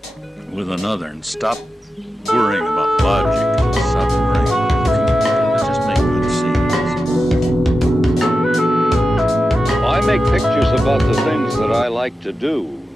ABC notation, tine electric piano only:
X:1
M:4/4
L:1/16
Q:"Swing 16ths" 1/4=81
K:A
V:1 name="Tine electric piano"
z16 | [A,,A,CGB]4- [A,,A,CGB] z [A,,A,CGB]4 [B,,A,=C^CGB]4- [B,,A,=C^CGB] z | [E,B,DFGA]4- [E,B,DFGA] z [E,B,DFAB]4 [E,B,DFGA]4 [E,B,DFA]2 | [A,,A,=C^CGB]4- [A,,A,=C^CGB] z [A,,A,CGB]4 [B,,A,CGBc]4- [B,,A,CGBc] z |]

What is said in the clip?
with another and stop worrying about logic and stop worrying about hooking them together, just make good scenes. I make pictures about the things that I like to do.